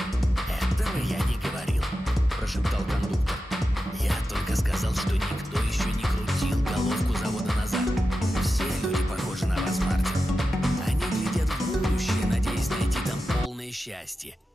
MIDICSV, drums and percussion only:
0, 0, Header, 1, 2, 480
1, 0, Start_track
1, 0, Tempo, 483871
1, 228, Time_signature, 4, 2, 24, 8
1, 13348, End_track
2, 0, Start_track
2, 0, Title_t, "Drums"
2, 124, Note_on_c, 9, 42, 42
2, 224, Note_off_c, 9, 42, 0
2, 226, Note_on_c, 9, 42, 56
2, 228, Note_on_c, 9, 36, 114
2, 325, Note_off_c, 9, 42, 0
2, 327, Note_off_c, 9, 36, 0
2, 364, Note_on_c, 9, 39, 90
2, 364, Note_on_c, 9, 42, 31
2, 463, Note_off_c, 9, 39, 0
2, 463, Note_off_c, 9, 42, 0
2, 604, Note_on_c, 9, 39, 77
2, 604, Note_on_c, 9, 42, 43
2, 610, Note_on_c, 9, 63, 54
2, 703, Note_off_c, 9, 39, 0
2, 703, Note_off_c, 9, 42, 0
2, 707, Note_on_c, 9, 42, 51
2, 709, Note_off_c, 9, 63, 0
2, 709, Note_on_c, 9, 36, 120
2, 806, Note_off_c, 9, 42, 0
2, 808, Note_off_c, 9, 36, 0
2, 845, Note_on_c, 9, 39, 90
2, 845, Note_on_c, 9, 42, 29
2, 853, Note_on_c, 9, 63, 87
2, 943, Note_on_c, 9, 64, 98
2, 945, Note_off_c, 9, 39, 0
2, 945, Note_off_c, 9, 42, 0
2, 953, Note_off_c, 9, 63, 0
2, 1042, Note_off_c, 9, 64, 0
2, 1086, Note_on_c, 9, 42, 43
2, 1093, Note_on_c, 9, 63, 94
2, 1185, Note_off_c, 9, 42, 0
2, 1187, Note_on_c, 9, 39, 94
2, 1187, Note_on_c, 9, 42, 54
2, 1189, Note_on_c, 9, 36, 114
2, 1192, Note_off_c, 9, 63, 0
2, 1287, Note_off_c, 9, 39, 0
2, 1287, Note_off_c, 9, 42, 0
2, 1288, Note_off_c, 9, 36, 0
2, 1326, Note_on_c, 9, 42, 29
2, 1426, Note_off_c, 9, 42, 0
2, 1426, Note_on_c, 9, 39, 74
2, 1429, Note_on_c, 9, 64, 98
2, 1431, Note_on_c, 9, 63, 64
2, 1525, Note_off_c, 9, 39, 0
2, 1529, Note_off_c, 9, 64, 0
2, 1530, Note_off_c, 9, 63, 0
2, 1566, Note_on_c, 9, 42, 43
2, 1665, Note_off_c, 9, 42, 0
2, 1667, Note_on_c, 9, 42, 53
2, 1669, Note_on_c, 9, 36, 122
2, 1671, Note_on_c, 9, 64, 78
2, 1767, Note_off_c, 9, 42, 0
2, 1768, Note_off_c, 9, 36, 0
2, 1770, Note_off_c, 9, 64, 0
2, 1805, Note_on_c, 9, 39, 95
2, 1904, Note_off_c, 9, 39, 0
2, 1908, Note_on_c, 9, 63, 91
2, 2007, Note_off_c, 9, 63, 0
2, 2047, Note_on_c, 9, 39, 80
2, 2047, Note_on_c, 9, 42, 41
2, 2146, Note_off_c, 9, 39, 0
2, 2146, Note_off_c, 9, 42, 0
2, 2147, Note_on_c, 9, 42, 53
2, 2149, Note_on_c, 9, 36, 124
2, 2246, Note_off_c, 9, 42, 0
2, 2248, Note_off_c, 9, 36, 0
2, 2286, Note_on_c, 9, 39, 98
2, 2286, Note_on_c, 9, 42, 31
2, 2385, Note_off_c, 9, 39, 0
2, 2385, Note_off_c, 9, 42, 0
2, 2524, Note_on_c, 9, 63, 65
2, 2527, Note_on_c, 9, 42, 40
2, 2623, Note_off_c, 9, 63, 0
2, 2626, Note_off_c, 9, 42, 0
2, 2628, Note_on_c, 9, 36, 118
2, 2629, Note_on_c, 9, 39, 89
2, 2629, Note_on_c, 9, 42, 49
2, 2728, Note_off_c, 9, 36, 0
2, 2728, Note_off_c, 9, 39, 0
2, 2728, Note_off_c, 9, 42, 0
2, 2766, Note_on_c, 9, 63, 98
2, 2767, Note_on_c, 9, 42, 27
2, 2860, Note_on_c, 9, 64, 100
2, 2865, Note_off_c, 9, 63, 0
2, 2866, Note_off_c, 9, 42, 0
2, 2869, Note_on_c, 9, 39, 81
2, 2959, Note_off_c, 9, 64, 0
2, 2968, Note_off_c, 9, 39, 0
2, 3003, Note_on_c, 9, 63, 97
2, 3008, Note_on_c, 9, 42, 40
2, 3103, Note_off_c, 9, 63, 0
2, 3107, Note_off_c, 9, 42, 0
2, 3108, Note_on_c, 9, 36, 120
2, 3109, Note_on_c, 9, 42, 53
2, 3208, Note_off_c, 9, 36, 0
2, 3208, Note_off_c, 9, 42, 0
2, 3248, Note_on_c, 9, 39, 96
2, 3248, Note_on_c, 9, 42, 28
2, 3347, Note_off_c, 9, 39, 0
2, 3347, Note_off_c, 9, 42, 0
2, 3483, Note_on_c, 9, 63, 101
2, 3487, Note_on_c, 9, 39, 80
2, 3487, Note_on_c, 9, 42, 41
2, 3583, Note_off_c, 9, 63, 0
2, 3586, Note_off_c, 9, 39, 0
2, 3586, Note_off_c, 9, 42, 0
2, 3588, Note_on_c, 9, 36, 127
2, 3588, Note_on_c, 9, 42, 54
2, 3687, Note_off_c, 9, 42, 0
2, 3688, Note_off_c, 9, 36, 0
2, 3727, Note_on_c, 9, 39, 92
2, 3826, Note_off_c, 9, 39, 0
2, 3828, Note_on_c, 9, 63, 92
2, 3927, Note_off_c, 9, 63, 0
2, 3967, Note_on_c, 9, 42, 41
2, 4066, Note_off_c, 9, 42, 0
2, 4068, Note_on_c, 9, 36, 123
2, 4068, Note_on_c, 9, 39, 92
2, 4068, Note_on_c, 9, 42, 51
2, 4167, Note_off_c, 9, 36, 0
2, 4167, Note_off_c, 9, 39, 0
2, 4167, Note_off_c, 9, 42, 0
2, 4207, Note_on_c, 9, 42, 30
2, 4307, Note_off_c, 9, 42, 0
2, 4309, Note_on_c, 9, 39, 82
2, 4408, Note_off_c, 9, 39, 0
2, 4445, Note_on_c, 9, 63, 56
2, 4448, Note_on_c, 9, 42, 42
2, 4544, Note_off_c, 9, 63, 0
2, 4548, Note_off_c, 9, 42, 0
2, 4549, Note_on_c, 9, 36, 116
2, 4550, Note_on_c, 9, 42, 51
2, 4648, Note_off_c, 9, 36, 0
2, 4649, Note_off_c, 9, 42, 0
2, 4688, Note_on_c, 9, 39, 94
2, 4688, Note_on_c, 9, 42, 27
2, 4690, Note_on_c, 9, 63, 84
2, 4788, Note_off_c, 9, 39, 0
2, 4788, Note_off_c, 9, 42, 0
2, 4789, Note_off_c, 9, 63, 0
2, 4789, Note_on_c, 9, 36, 63
2, 4792, Note_on_c, 9, 64, 98
2, 4888, Note_off_c, 9, 36, 0
2, 4891, Note_off_c, 9, 64, 0
2, 4926, Note_on_c, 9, 63, 105
2, 4929, Note_on_c, 9, 39, 78
2, 4929, Note_on_c, 9, 42, 39
2, 5026, Note_off_c, 9, 63, 0
2, 5028, Note_off_c, 9, 39, 0
2, 5028, Note_off_c, 9, 42, 0
2, 5028, Note_on_c, 9, 36, 117
2, 5030, Note_on_c, 9, 42, 53
2, 5128, Note_off_c, 9, 36, 0
2, 5129, Note_off_c, 9, 42, 0
2, 5168, Note_on_c, 9, 39, 87
2, 5168, Note_on_c, 9, 42, 28
2, 5264, Note_on_c, 9, 64, 113
2, 5267, Note_off_c, 9, 39, 0
2, 5267, Note_off_c, 9, 42, 0
2, 5275, Note_on_c, 9, 63, 56
2, 5363, Note_off_c, 9, 64, 0
2, 5374, Note_off_c, 9, 63, 0
2, 5406, Note_on_c, 9, 42, 39
2, 5504, Note_on_c, 9, 64, 74
2, 5505, Note_off_c, 9, 42, 0
2, 5508, Note_on_c, 9, 36, 122
2, 5509, Note_on_c, 9, 39, 93
2, 5509, Note_on_c, 9, 42, 52
2, 5603, Note_off_c, 9, 64, 0
2, 5608, Note_off_c, 9, 36, 0
2, 5608, Note_off_c, 9, 39, 0
2, 5608, Note_off_c, 9, 42, 0
2, 5647, Note_on_c, 9, 42, 29
2, 5744, Note_on_c, 9, 63, 99
2, 5746, Note_off_c, 9, 42, 0
2, 5749, Note_on_c, 9, 39, 77
2, 5843, Note_off_c, 9, 63, 0
2, 5849, Note_off_c, 9, 39, 0
2, 5888, Note_on_c, 9, 42, 41
2, 5987, Note_off_c, 9, 42, 0
2, 5988, Note_on_c, 9, 36, 114
2, 5989, Note_on_c, 9, 39, 90
2, 5989, Note_on_c, 9, 42, 53
2, 6088, Note_off_c, 9, 36, 0
2, 6088, Note_off_c, 9, 39, 0
2, 6088, Note_off_c, 9, 42, 0
2, 6127, Note_on_c, 9, 42, 30
2, 6226, Note_off_c, 9, 42, 0
2, 6229, Note_on_c, 9, 39, 79
2, 6229, Note_on_c, 9, 46, 84
2, 6328, Note_off_c, 9, 39, 0
2, 6328, Note_off_c, 9, 46, 0
2, 6367, Note_on_c, 9, 42, 40
2, 6369, Note_on_c, 9, 63, 60
2, 6467, Note_off_c, 9, 42, 0
2, 6468, Note_off_c, 9, 63, 0
2, 6469, Note_on_c, 9, 36, 114
2, 6471, Note_on_c, 9, 42, 48
2, 6568, Note_off_c, 9, 36, 0
2, 6570, Note_off_c, 9, 42, 0
2, 6609, Note_on_c, 9, 39, 87
2, 6609, Note_on_c, 9, 42, 27
2, 6609, Note_on_c, 9, 63, 84
2, 6702, Note_on_c, 9, 64, 98
2, 6708, Note_off_c, 9, 63, 0
2, 6709, Note_off_c, 9, 39, 0
2, 6709, Note_off_c, 9, 42, 0
2, 6710, Note_on_c, 9, 46, 79
2, 6801, Note_off_c, 9, 64, 0
2, 6809, Note_off_c, 9, 46, 0
2, 6845, Note_on_c, 9, 63, 100
2, 6849, Note_on_c, 9, 39, 76
2, 6849, Note_on_c, 9, 42, 40
2, 6944, Note_off_c, 9, 63, 0
2, 6949, Note_off_c, 9, 39, 0
2, 6949, Note_off_c, 9, 42, 0
2, 6949, Note_on_c, 9, 36, 108
2, 6951, Note_on_c, 9, 42, 55
2, 6951, Note_on_c, 9, 45, 96
2, 7048, Note_off_c, 9, 36, 0
2, 7050, Note_off_c, 9, 42, 0
2, 7050, Note_off_c, 9, 45, 0
2, 7089, Note_on_c, 9, 39, 87
2, 7089, Note_on_c, 9, 42, 29
2, 7188, Note_off_c, 9, 39, 0
2, 7188, Note_off_c, 9, 42, 0
2, 7190, Note_on_c, 9, 45, 92
2, 7190, Note_on_c, 9, 46, 82
2, 7289, Note_off_c, 9, 45, 0
2, 7289, Note_off_c, 9, 46, 0
2, 7329, Note_on_c, 9, 42, 41
2, 7329, Note_on_c, 9, 63, 102
2, 7428, Note_off_c, 9, 42, 0
2, 7428, Note_off_c, 9, 63, 0
2, 7429, Note_on_c, 9, 36, 115
2, 7430, Note_on_c, 9, 39, 88
2, 7430, Note_on_c, 9, 42, 51
2, 7528, Note_off_c, 9, 36, 0
2, 7529, Note_off_c, 9, 39, 0
2, 7529, Note_off_c, 9, 42, 0
2, 7658, Note_on_c, 9, 63, 91
2, 7671, Note_on_c, 9, 39, 78
2, 7671, Note_on_c, 9, 46, 82
2, 7758, Note_off_c, 9, 63, 0
2, 7770, Note_off_c, 9, 39, 0
2, 7770, Note_off_c, 9, 46, 0
2, 7810, Note_on_c, 9, 42, 42
2, 7909, Note_off_c, 9, 42, 0
2, 7909, Note_on_c, 9, 36, 116
2, 7910, Note_on_c, 9, 42, 54
2, 8008, Note_off_c, 9, 36, 0
2, 8010, Note_off_c, 9, 42, 0
2, 8049, Note_on_c, 9, 39, 87
2, 8049, Note_on_c, 9, 42, 30
2, 8148, Note_off_c, 9, 39, 0
2, 8148, Note_off_c, 9, 42, 0
2, 8151, Note_on_c, 9, 46, 85
2, 8250, Note_off_c, 9, 46, 0
2, 8282, Note_on_c, 9, 63, 60
2, 8289, Note_on_c, 9, 39, 75
2, 8289, Note_on_c, 9, 42, 44
2, 8381, Note_off_c, 9, 63, 0
2, 8388, Note_off_c, 9, 39, 0
2, 8388, Note_off_c, 9, 42, 0
2, 8389, Note_on_c, 9, 36, 110
2, 8389, Note_on_c, 9, 42, 50
2, 8488, Note_off_c, 9, 36, 0
2, 8488, Note_off_c, 9, 42, 0
2, 8527, Note_on_c, 9, 39, 85
2, 8527, Note_on_c, 9, 42, 30
2, 8528, Note_on_c, 9, 63, 89
2, 8626, Note_on_c, 9, 64, 94
2, 8627, Note_off_c, 9, 39, 0
2, 8627, Note_off_c, 9, 42, 0
2, 8627, Note_off_c, 9, 63, 0
2, 8628, Note_on_c, 9, 46, 81
2, 8726, Note_off_c, 9, 64, 0
2, 8727, Note_off_c, 9, 46, 0
2, 8760, Note_on_c, 9, 63, 100
2, 8767, Note_on_c, 9, 42, 41
2, 8860, Note_off_c, 9, 63, 0
2, 8866, Note_off_c, 9, 42, 0
2, 8867, Note_on_c, 9, 39, 91
2, 8867, Note_on_c, 9, 42, 57
2, 8869, Note_on_c, 9, 36, 113
2, 8966, Note_off_c, 9, 39, 0
2, 8966, Note_off_c, 9, 42, 0
2, 8968, Note_off_c, 9, 36, 0
2, 9005, Note_on_c, 9, 42, 31
2, 9104, Note_off_c, 9, 42, 0
2, 9106, Note_on_c, 9, 39, 73
2, 9106, Note_on_c, 9, 45, 96
2, 9106, Note_on_c, 9, 46, 81
2, 9106, Note_on_c, 9, 63, 53
2, 9113, Note_on_c, 9, 64, 97
2, 9205, Note_off_c, 9, 63, 0
2, 9206, Note_off_c, 9, 39, 0
2, 9206, Note_off_c, 9, 45, 0
2, 9206, Note_off_c, 9, 46, 0
2, 9212, Note_off_c, 9, 64, 0
2, 9247, Note_on_c, 9, 46, 48
2, 9346, Note_off_c, 9, 46, 0
2, 9348, Note_on_c, 9, 36, 114
2, 9349, Note_on_c, 9, 42, 53
2, 9352, Note_on_c, 9, 64, 74
2, 9447, Note_off_c, 9, 36, 0
2, 9448, Note_off_c, 9, 42, 0
2, 9451, Note_off_c, 9, 64, 0
2, 9487, Note_on_c, 9, 39, 88
2, 9487, Note_on_c, 9, 45, 88
2, 9586, Note_off_c, 9, 39, 0
2, 9586, Note_off_c, 9, 45, 0
2, 9588, Note_on_c, 9, 46, 86
2, 9588, Note_on_c, 9, 63, 91
2, 9687, Note_off_c, 9, 46, 0
2, 9687, Note_off_c, 9, 63, 0
2, 9727, Note_on_c, 9, 39, 77
2, 9727, Note_on_c, 9, 42, 45
2, 9826, Note_off_c, 9, 39, 0
2, 9826, Note_off_c, 9, 42, 0
2, 9826, Note_on_c, 9, 42, 57
2, 9828, Note_on_c, 9, 36, 107
2, 9925, Note_off_c, 9, 42, 0
2, 9927, Note_off_c, 9, 36, 0
2, 9966, Note_on_c, 9, 39, 88
2, 9966, Note_on_c, 9, 42, 34
2, 10066, Note_off_c, 9, 39, 0
2, 10066, Note_off_c, 9, 42, 0
2, 10067, Note_on_c, 9, 46, 90
2, 10166, Note_off_c, 9, 46, 0
2, 10206, Note_on_c, 9, 42, 43
2, 10206, Note_on_c, 9, 63, 65
2, 10305, Note_off_c, 9, 42, 0
2, 10306, Note_off_c, 9, 63, 0
2, 10307, Note_on_c, 9, 36, 113
2, 10307, Note_on_c, 9, 39, 82
2, 10307, Note_on_c, 9, 42, 52
2, 10406, Note_off_c, 9, 36, 0
2, 10406, Note_off_c, 9, 39, 0
2, 10406, Note_off_c, 9, 42, 0
2, 10443, Note_on_c, 9, 63, 87
2, 10446, Note_on_c, 9, 42, 30
2, 10542, Note_off_c, 9, 63, 0
2, 10545, Note_off_c, 9, 42, 0
2, 10547, Note_on_c, 9, 39, 74
2, 10547, Note_on_c, 9, 46, 88
2, 10548, Note_on_c, 9, 64, 98
2, 10646, Note_off_c, 9, 39, 0
2, 10646, Note_off_c, 9, 46, 0
2, 10647, Note_off_c, 9, 64, 0
2, 10686, Note_on_c, 9, 42, 45
2, 10688, Note_on_c, 9, 63, 86
2, 10785, Note_off_c, 9, 42, 0
2, 10786, Note_on_c, 9, 42, 58
2, 10786, Note_on_c, 9, 45, 93
2, 10787, Note_off_c, 9, 63, 0
2, 10787, Note_on_c, 9, 36, 109
2, 10885, Note_off_c, 9, 42, 0
2, 10885, Note_off_c, 9, 45, 0
2, 10886, Note_off_c, 9, 36, 0
2, 10924, Note_on_c, 9, 39, 82
2, 10924, Note_on_c, 9, 42, 31
2, 11024, Note_off_c, 9, 39, 0
2, 11024, Note_off_c, 9, 42, 0
2, 11025, Note_on_c, 9, 45, 93
2, 11025, Note_on_c, 9, 46, 88
2, 11124, Note_off_c, 9, 45, 0
2, 11124, Note_off_c, 9, 46, 0
2, 11163, Note_on_c, 9, 63, 82
2, 11165, Note_on_c, 9, 39, 78
2, 11165, Note_on_c, 9, 42, 46
2, 11263, Note_off_c, 9, 63, 0
2, 11265, Note_off_c, 9, 39, 0
2, 11265, Note_off_c, 9, 42, 0
2, 11267, Note_on_c, 9, 36, 110
2, 11267, Note_on_c, 9, 42, 55
2, 11366, Note_off_c, 9, 36, 0
2, 11366, Note_off_c, 9, 42, 0
2, 11404, Note_on_c, 9, 39, 86
2, 11503, Note_off_c, 9, 39, 0
2, 11506, Note_on_c, 9, 46, 87
2, 11509, Note_on_c, 9, 63, 85
2, 11605, Note_off_c, 9, 46, 0
2, 11608, Note_off_c, 9, 63, 0
2, 11644, Note_on_c, 9, 42, 43
2, 11743, Note_off_c, 9, 42, 0
2, 11745, Note_on_c, 9, 39, 89
2, 11745, Note_on_c, 9, 42, 59
2, 11747, Note_on_c, 9, 36, 114
2, 11844, Note_off_c, 9, 39, 0
2, 11844, Note_off_c, 9, 42, 0
2, 11846, Note_off_c, 9, 36, 0
2, 11884, Note_on_c, 9, 42, 33
2, 11983, Note_off_c, 9, 42, 0
2, 11986, Note_on_c, 9, 39, 77
2, 11986, Note_on_c, 9, 46, 92
2, 12085, Note_off_c, 9, 39, 0
2, 12085, Note_off_c, 9, 46, 0
2, 12126, Note_on_c, 9, 42, 45
2, 12128, Note_on_c, 9, 63, 58
2, 12225, Note_off_c, 9, 42, 0
2, 12227, Note_off_c, 9, 63, 0
2, 12227, Note_on_c, 9, 36, 108
2, 12227, Note_on_c, 9, 42, 55
2, 12326, Note_off_c, 9, 42, 0
2, 12327, Note_off_c, 9, 36, 0
2, 12366, Note_on_c, 9, 39, 84
2, 12366, Note_on_c, 9, 42, 32
2, 12373, Note_on_c, 9, 63, 80
2, 12466, Note_off_c, 9, 39, 0
2, 12466, Note_off_c, 9, 42, 0
2, 12467, Note_on_c, 9, 46, 89
2, 12468, Note_on_c, 9, 36, 58
2, 12472, Note_off_c, 9, 63, 0
2, 12472, Note_on_c, 9, 64, 102
2, 12566, Note_off_c, 9, 46, 0
2, 12567, Note_off_c, 9, 36, 0
2, 12571, Note_off_c, 9, 64, 0
2, 12599, Note_on_c, 9, 63, 105
2, 12606, Note_on_c, 9, 39, 77
2, 12606, Note_on_c, 9, 42, 44
2, 12699, Note_off_c, 9, 63, 0
2, 12705, Note_off_c, 9, 39, 0
2, 12705, Note_off_c, 9, 42, 0
2, 12708, Note_on_c, 9, 36, 108
2, 12708, Note_on_c, 9, 42, 59
2, 12807, Note_off_c, 9, 36, 0
2, 12807, Note_off_c, 9, 42, 0
2, 12847, Note_on_c, 9, 39, 83
2, 12847, Note_on_c, 9, 42, 32
2, 12943, Note_on_c, 9, 63, 55
2, 12946, Note_off_c, 9, 39, 0
2, 12946, Note_off_c, 9, 42, 0
2, 12949, Note_on_c, 9, 45, 87
2, 12949, Note_on_c, 9, 46, 88
2, 12951, Note_on_c, 9, 64, 96
2, 13042, Note_off_c, 9, 63, 0
2, 13048, Note_off_c, 9, 45, 0
2, 13048, Note_off_c, 9, 46, 0
2, 13051, Note_off_c, 9, 64, 0
2, 13087, Note_on_c, 9, 46, 53
2, 13179, Note_on_c, 9, 64, 84
2, 13186, Note_off_c, 9, 46, 0
2, 13188, Note_on_c, 9, 36, 112
2, 13188, Note_on_c, 9, 39, 91
2, 13188, Note_on_c, 9, 42, 57
2, 13278, Note_off_c, 9, 64, 0
2, 13287, Note_off_c, 9, 36, 0
2, 13288, Note_off_c, 9, 39, 0
2, 13288, Note_off_c, 9, 42, 0
2, 13348, End_track
0, 0, End_of_file